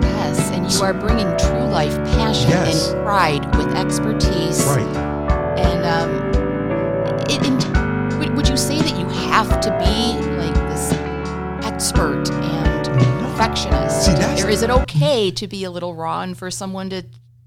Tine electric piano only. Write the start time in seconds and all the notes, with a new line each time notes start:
Already playing: A3 B3 D4 F#4 B4
0.04 F#4 D5
0.37 G3 E5
1.09 F#4 D5
1.35 E5
1.44 E3 F#3 A3 F#4 D5
2.13 D3 B4
2.48 E4 C#5
3.52 D3 A3 D4 B4 C#5
4.24 F#4 D5
4.59 A4 E5
5.28 F#4 D5
5.64 D3 G3 B3 G4 D5
6.33 D4 B4
6.70 E4 C#5
7.04 D3 G3 B3
7.74 G3 A3 B3 A4 F#5
8.44 F#4 D5
9.50 G4 E5
9.78 F5
9.86 E3 F#3 C#4 A4 F#5
11.95 D3 A3 D4 B4 C#5
12.65 F#4 D5
13.71 D3 A3 D4 G4 E5
14.05 E3 F#3 F#4 C#5 D5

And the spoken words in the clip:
Yes, and you are bringing true life passion Yes. and pride with expertise. Right. And um, it, and would, would you say that you have to be like this expert and No. perfectionist? See, that's- or is it okay to be a little raw and for someone to?